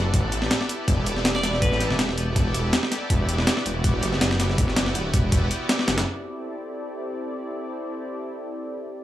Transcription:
Already playing: F#1 B3 D4 F#4 A4 D5
0.14 A1 B3 E4 G4 A4 D5, kick, closed hi-hat
0.32 closed hi-hat
0.42 snare
0.51 snare, closed hi-hat
0.61 snare
0.69 closed hi-hat
0.79 B3 E4 G4 A4 D5
0.88 E1, kick, closed hi-hat
1.06 closed hi-hat
1.16 snare
1.25 snare, closed hi-hat
1.35 D5, snare
1.43 B3 E4 G4 A4 D5, snare, closed hi-hat
1.53 snare
1.61 A1 B3 E4 G4 A4 B4 D5, kick, closed hi-hat
1.72 snare
1.80 snare, closed hi-hat
1.90 E1, snare
1.99 snare, closed hi-hat
2.09 snare
2.18 closed hi-hat
2.27 B3 E4 G4 A4 D5
2.36 kick, closed hi-hat
2.54 closed hi-hat
2.73 snare, closed hi-hat
2.83 snare
2.91 B3 E4 G4 A4 D5, snare, closed hi-hat
3.10 E1 B3 E4 F#4 G4 D5, kick, closed hi-hat
3.29 closed hi-hat
3.38 snare
3.47 snare, closed hi-hat
3.57 snare
3.66 E1, closed hi-hat
3.76 B3 E4 F#4 G4 D5
3.84 kick, closed hi-hat
4.03 F#1, closed hi-hat
4.13 snare
4.21 snare, closed hi-hat
4.31 snare
4.40 B3 E4 F#4 G4 D5, snare, closed hi-hat
4.50 snare
4.58 B3 E4 F#4 G4 D5, kick, closed hi-hat
4.68 snare
4.76 snare, closed hi-hat
4.86 snare
4.95 D1, closed hi-hat
5.14 E1, kick, closed hi-hat
5.23 B3 E4 F#4 G4 D5
5.32 kick, closed hi-hat
5.51 closed hi-hat
5.61 B3 E4 F#4 G4 D5
5.69 snare, closed hi-hat
5.79 snare
5.88 F#1, snare, closed hi-hat
5.98 snare, closed hi-hat
6.06 C4 E4 G4 A4 D5

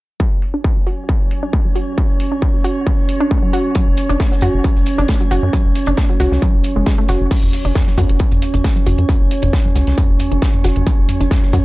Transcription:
0.20 F#3 C#4, kick
0.42 open hi-hat
0.54 D4
0.64 A3, kick
0.76 F#3
0.87 F#4, open hi-hat
1.09 F#3, kick
1.31 open hi-hat
1.43 D4
1.53 A3, kick
1.65 F#3
1.75 F#4, open hi-hat
1.98 F#3, kick
2.20 open hi-hat
2.32 D4
2.42 A3, kick
2.54 F#3
2.64 F#4, open hi-hat
2.87 F#3, kick
3.09 open hi-hat
3.20 D4
3.31 A3, kick
3.43 F#3
3.53 F#4, open hi-hat
3.75 F#3, kick, closed hi-hat
3.87 F#1
3.97 closed hi-hat, open hi-hat
4.09 F#1 D4, closed hi-hat
4.20 A3, kick, snare, closed hi-hat
4.31 F#3, snare
4.41 F#2 F#4, closed hi-hat, open hi-hat
4.54 F#1
4.64 F#3, kick, closed hi-hat
4.76 F#1, closed hi-hat
4.86 closed hi-hat, open hi-hat
4.98 F#1 D4, closed hi-hat
5.08 A3, kick, snare, closed hi-hat
5.21 F#3, closed hi-hat
5.31 F#1 F#4, closed hi-hat, open hi-hat
5.43 F#2
5.53 F#3, kick, closed hi-hat
5.65 F#1
5.75 closed hi-hat, open hi-hat
5.86 F#1 D4, closed hi-hat
5.97 A3, kick, snare, closed hi-hat
6.09 F#3
6.20 C#2 F#4, snare, closed hi-hat, open hi-hat
6.32 C#2, snare
6.42 F#3, kick, closed hi-hat
6.54 F#1
6.64 closed hi-hat, open hi-hat
6.76 F#1 G#3
6.86 G#3, kick, snare, closed hi-hat
6.98 A3
7.09 F#1 F#4, snare, closed hi-hat, open hi-hat
7.21 F#1
7.31 F#3 C#4, kick, closed hi-hat, crash
7.43 F#1, mid tom
7.53 closed hi-hat, open hi-hat
7.65 F#1 D4, closed hi-hat
7.75 A3, kick, snare, closed hi-hat, mid tom
7.87 F#3, snare
7.98 F#2 F#4, kick, closed hi-hat, mid tom, open hi-hat
8.09 F#1, closed hi-hat
8.19 F#3, kick, closed hi-hat
8.32 F#1, closed hi-hat, mid tom
8.42 closed hi-hat, open hi-hat
8.54 F#1 D4, closed hi-hat, mid tom
8.64 A3, kick, snare, closed hi-hat
8.76 F#3, closed hi-hat
8.86 F#1 F#4, closed hi-hat, mid tom, open hi-hat
8.98 F#2, closed hi-hat
9.09 F#3, kick, closed hi-hat, mid tom
9.21 F#1
9.31 closed hi-hat, open hi-hat
9.42 F#1 D4, closed hi-hat, mid tom
9.53 A3, kick, snare, closed hi-hat
9.65 F#3, mid tom
9.75 C#2 F#4, snare, closed hi-hat, open hi-hat
9.87 C#2, snare, closed hi-hat
9.98 F#3, kick, closed hi-hat, mid tom
10.09 F#1
10.20 closed hi-hat, mid tom, open hi-hat
10.32 F#1 D4, closed hi-hat
10.42 A3, kick, snare, closed hi-hat
10.54 F#3, mid tom
10.64 F#1 F#4, snare, closed hi-hat, open hi-hat
10.76 F#1, closed hi-hat, mid tom
10.87 F#3, kick, closed hi-hat
10.98 F#1
11.09 closed hi-hat, mid tom, open hi-hat
11.21 F#1 D4, closed hi-hat
11.31 A3, kick, snare, closed hi-hat, mid tom
11.43 F#3, snare
11.53 F#2 F#4, kick, closed hi-hat, open hi-hat

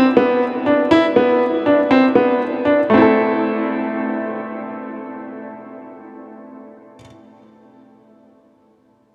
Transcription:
0.17 B3
0.66 D4
0.91 E4
1.16 B3
1.66 D4
1.91 C4
2.15 B3
2.65 D4
2.90 A3 C4
2.98 E4
3.02 A4

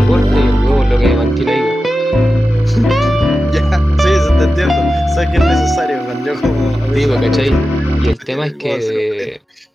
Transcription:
Already playing: G1 F4 G4 A4 B4
0.00 B3
0.31 G3 B3 F4 A4 B5
0.52 A5
0.70 G5
1.03 D2 D3 E3 F#3 C4 D4 E4 F#4 C5
1.47 A4
1.85 C5
2.13 A1 F#3 C4 E4
2.52 B4
2.84 F#3 C4 E4
2.91 D5
3.21 D2 D3 F#3 C4 E4
3.99 D5
4.29 D2 F#3 C4 E4
4.65 D3 F#3 C4 E4
4.70 F5
5.36 D2 D3 F#3 C4 D4 E4 F#4 D5
5.41 F#5
6.43 A1 F#3 C4 E4
7.16 F#3 C4 E4
7.51 D2 D3 F#3 C4 E4
7.63 E5

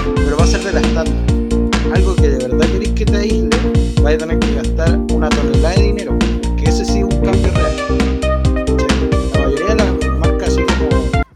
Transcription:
0.05 C4 D4 F4 A4
0.16 F1 C5, kick, open hi-hat
0.39 A#1 A#3 D4 F4 A#4, kick, closed hi-hat, crash
0.61 closed hi-hat
0.72 A#1 A#3 D4 F4 A#4
0.83 A#1, snare, closed hi-hat
1.06 A#1, closed hi-hat
1.28 A#3 D4 F4 A#4, kick, closed hi-hat
1.51 A#1 A#3 D4 F4 A#4, closed hi-hat
1.73 A#1, snare, clap, closed hi-hat
1.85 A#3 D4 F4 A#4
1.96 A#1, kick, open hi-hat
2.18 A#1 A#3 D4 F4 A#4, kick, closed hi-hat
2.40 closed hi-hat
2.52 A#1 A#3 D4 F4 A#4
2.62 A#1, snare, closed hi-hat
2.85 A#1, closed hi-hat
3.07 A#3 D4 F4 A#4, kick, closed hi-hat
3.30 A#1 A#3 D4 F4 A4, closed hi-hat
3.52 A#1, snare, clap, closed hi-hat
3.63 A#3 D4 F4 A#4
3.75 A#1, kick, open hi-hat
3.97 A#1 A#3 D4 F4 A#4, kick, closed hi-hat
4.20 closed hi-hat
4.31 A#1 A#3 D4 F4 A#4
4.42 A#1, snare, closed hi-hat
4.64 A#1, closed hi-hat
4.87 A#3 D4 F4 G4, kick, closed hi-hat
5.09 A#1 A#3 D4 F4 A#4, closed hi-hat
5.31 A#1, snare, clap, closed hi-hat
5.43 A#3 D4 F4 A#4
5.54 A#1, kick, open hi-hat
5.76 A#1 A#3 D4 F4 A#4, kick, closed hi-hat
5.99 closed hi-hat
6.10 A#1 A#3 D4 F4 A#4
6.21 A#1, snare, closed hi-hat
6.43 A#1 A#5, closed hi-hat
6.66 A#3 D4 F4 A#4 G5, kick, closed hi-hat
6.88 A#1 A#3 D4 F4 A#4 F5, closed hi-hat
7.11 A#1 D5, closed hi-hat, high tom
7.22 A#3 D4 F4 A#4
7.33 A#1, mid tom, open hi-hat
7.44 floor tom
7.55 C2 C4 D#4 G4 A#4 D#5, kick, crash
7.78 D5, closed hi-hat
7.89 C2 C4 D#4 G4 A#4
8.00 C2, snare, closed hi-hat
8.22 C2 D#5, closed hi-hat
8.45 C4 D#4 G4 C5, kick, closed hi-hat
8.56 D#5
8.67 C2 C4 D#4 G4 A4, closed hi-hat
8.79 C5
8.90 C2, snare, clap, closed hi-hat
9.01 C4 D#4 G4 A#4
9.12 C2 D5, kick, open hi-hat
9.34 C2 C4 D#4 G4 A#4 D#5, kick, closed hi-hat
9.57 D5, closed hi-hat
9.68 C2 C4 D#4 G4 A#4
9.79 C2, snare, closed hi-hat
10.01 C2 D#5, closed hi-hat
10.24 C4 D#4 G4 A#4 D5, kick, closed hi-hat
10.46 C2 C4 D#4 G4 A#4, closed hi-hat
10.58 C5
10.69 C2 A#4, snare, clap, closed hi-hat
10.80 C4 D#4 G4 A#4
10.91 C2 C5, kick, open hi-hat
11.13 F1 C4 D4 F4 A4 F5, kick, closed hi-hat

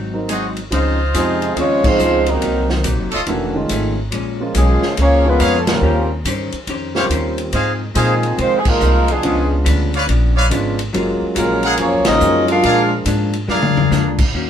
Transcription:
Already playing: G#1 G#2 F#3 C4 D#4
0.13 F#3 A#3 C4 D#4
0.29 G#2 F#3 C4 D#4 F#4 G#4 C5 D#5, hi-hat pedal, ride
0.57 ride
0.71 C#2 C#3 F3 G#3 C4 C#4 D#4 F4 C5 D#5 F5, ride
1.13 F2 C3 C#3 F3 G#3 C4 D#4 G#4, hi-hat pedal, ride
1.42 ride
1.56 D#2 C#3 F3 G#3 C4 C#4 D#4 F4, ride
1.60 C#5
1.83 F3 G#3 C4 C#4 D#4 F4 C5, muted upright bass stroke, kick, crash
1.98 C#2 C#3 F3 C4 D#4, hi-hat pedal
2.26 D#3 F#3 A#3 C4 D#4 A#4, ride
2.41 C2 C3 F#3 A#3 D#4, ride
2.69 D#3 F#3 A#3 C4 D#4, snare
2.83 A#1 C3 F#3 A#3 D#4, hi-hat pedal, ride
2.99 F#1
3.11 D#1 F4 A4 C#5 D#5, ride
3.26 F1 F2 D#3 E3 A3 A#3 C#4 D4 F#4, ride
3.54 D#3 G#3 A3 C#4 F4
3.69 G#1 F2 D#3 A3 C#4, hi-hat pedal, ride
4.11 A#1 A#2 F3 G#3 C#4, ride
4.40 F3 G#3 A#3 C#4 F4
4.55 B1 A#2 C#3 F3 G#3 A#3 C#4 G#4, hi-hat pedal, ride
4.82 muted upright bass stroke, snare
4.97 C#2 A#2 F3 G#3 C#4, ride
5.01 A#3 F4 G#4 C#5
5.25 F3 G#3 A#3 B3 C#4 F4
5.29 C#4 F4 B4
5.40 F2 A#2 F3 G#3 C#4 G#4 A#4 C#5 F5, hi-hat pedal, ride
5.59 A4
5.67 C#3 G3 A#3 C#4 F4 A#4, snare, ride
5.81 D#2 D#3 G3 A#3 C4 C#4 F4 G4 C5
6.25 G2 D#3 C#4 G4 C5, hi-hat pedal, ride
6.52 muted upright bass stroke, ride
6.67 F2 D#3 C#4 G4 C5, ride
6.94 G3 A#3 C4 C#4 F4 G4 C5 C#5 F5, snare
7.10 D#2 D#3 C#4 G4 C5, hi-hat pedal, ride
7.38 ride
7.53 G#2 F3 C4 D#4 G#4 C5 D#5 F5, ride
7.94 G#2 A#2 D#3 F3 G#3 C4 D#4 G#4 C5 D#5 F5, hi-hat pedal, ride
8.23 ride
8.37 G#2 C3 D#3 F3 G#3 C4 D#4 F4 C5, ride
8.58 G#4
8.65 D#3 F3 G#3 A#3 D#4 F4 A#4, kick, crash
8.80 C2 G#2 F3 C4 D#4, hi-hat pedal
9.08 B2 F3 G#3 B3 D4 G#4, ride
9.23 C#2 C#3 F3 G#3 B3 C#4 D4 F4, ride
9.64 D2 C#3 F3 B3 D4, hi-hat pedal, ride
9.94 B4 C#5 D5 F5, ride
10.06 A#1 C#3 F3 B3 D4, ride
10.36 B4 C#5 D5 F5
10.50 G#1 C#3 F3 G#3 B3 C#4 D4 F4, hi-hat pedal, ride
10.79 ride
10.93 F#1 F#3 G#3 A#3 C#4 F4 G#4, ride
11.22 muted upright bass stroke
11.35 A#1 C#3 F3 F#3 G#3 A#3 C#4 F4 G#4 A#4, hi-hat pedal, ride
11.63 G#4 A#4 F5 F#5, ride
11.77 F2 F3 F#3 A#3 C#4 F4 G#4 C#5, ride
11.93 C#2
12.05 A#1 F3 A#3 C#4 D#4 G#4 A#4 D#5, snare, ride
12.20 F#2 F#3 G#3 A#3 C#4 F4 G#4, hi-hat pedal
12.48 G#3 D4 F4 G#4 A#4 F5, ride
12.62 A#2 F3 G#3 A#3 D4 F4 G#4 A#4 D5 F5, ride
13.05 G#2 A#2 G#3 D4 F4, hi-hat pedal, ride
13.33 ride
13.47 F#2 A#2 G#3 D4 F4 G#4 A#4 D5 F5, snare
13.62 mid tom
13.77 floor tom
13.90 F2 A#2 G#3 D4 F4, snare, hi-hat pedal
14.06 D2
14.18 A#1, kick, crash
14.34 D#2 D#3 A#3 C#4 F#4

